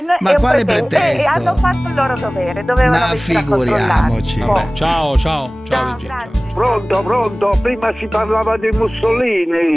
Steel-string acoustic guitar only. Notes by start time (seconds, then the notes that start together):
0.38 A2
0.68 C#4
0.98 E3
1.57 A2 C#4
1.73 E4
1.89 A4
2.19 E3 C#4
2.49 E4
2.77 A2
3.08 C#4
3.37 E3
3.96 A2 E4
4.26 A4
4.55 B2
4.84 C#3
5.14 D3
5.45 A3
5.75 F#3
6.34 A2 D4
6.65 G#4
6.95 F#3 A3
7.25 D4
7.54 D3
7.84 A3
8.14 F#3
8.74 A2 D4
9.04 G#4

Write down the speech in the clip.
Ma quale pretesto. E hanno fatto il loro dovere, dovevano Ma figuriamoci. Vabbè, ciao, ciao, ciao, Ciao. Ciao. Pronto, pronto, prima si parlava di Mussolini.